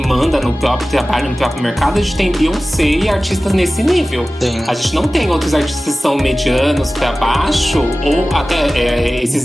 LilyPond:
<<
  \new Staff \with { instrumentName = "Harp" } { \time 4/4 \key f \minor \tempo 4 = 156 r1 | r1 | r1 | r1 |
<ees' ees''>8. <f' f''>16 <ees' ees''>4 <f' f''>8 <g' g''>8 <f' f''>4 | <f' f''>8. <des' des''>16 <c' c''>4 <f' f''>8 <ees' ees''>8 <ees' ees''>4 | }
  \new Staff \with { instrumentName = "String section" } { \time 4/4 \key f \minor << { <f c' aes'>1~ | <f c' aes'>1 | <ees g'>1 | <des des' aes'>1 |
<f c' aes'>1~ | <f c' aes'>1 | } \\ { ees'1~ | ees'1 | f'1~ | f'1 |
ees'1~ | ees'1 | } >> }
  \new Staff \with { instrumentName = "808-style bass" } { \clef bass \time 4/4 \key f \minor f,,8 f,,8 c,2. | r8 f,,8 f,,8 f,,4. f,,16 f,,8 f,,16 | ees,8 ees,8 ees,2. | r8 des,8 des,8 des,4. r4 |
f,,4 f,8 f,,4. f,,8 f,,8 | f,,4. f,,4 f,,8. f,,8 g,,16 | }
  \new DrumStaff \with { instrumentName = "Drums" } \drummode { \time 4/4 <hh bd>8 <hh bd>8 <hh bd>8 hh8 <hc hh sn>8 hh8 \tuplet 3/2 { hh16 r16 r16 hh16 hh16 hh16 } | hh8 <hho bd>8 <hh bd>8 hh8 <hc hh sn>8 <hc hh sn>8 <hh bd>16 bd16 hh16 <bd sn>16 | <hh bd>8 <hh bd>8 <hh bd>8 hh8 <hc hh sn>8 hh8 \tuplet 3/2 { hh16 r16 r16 hh16 hh16 hh16 } | hh8 <hho bd>8 <hh bd>8 hh16 hh16 <hc hh sn>8 <hc hh sn>16 hh16 r4 |
<hh bd>8 hh8 hh8 <hh bd>8 <hc hh sn>8 hh16 ss16 <hh bd>8 <hh bd>16 hh16 | <hh bd>8 hh8 hh8 <hh bd>8 <hc hh sn>8 <hc hh bd sn>16 ss16 hh16 bd16 hh16 hh16 | }
>>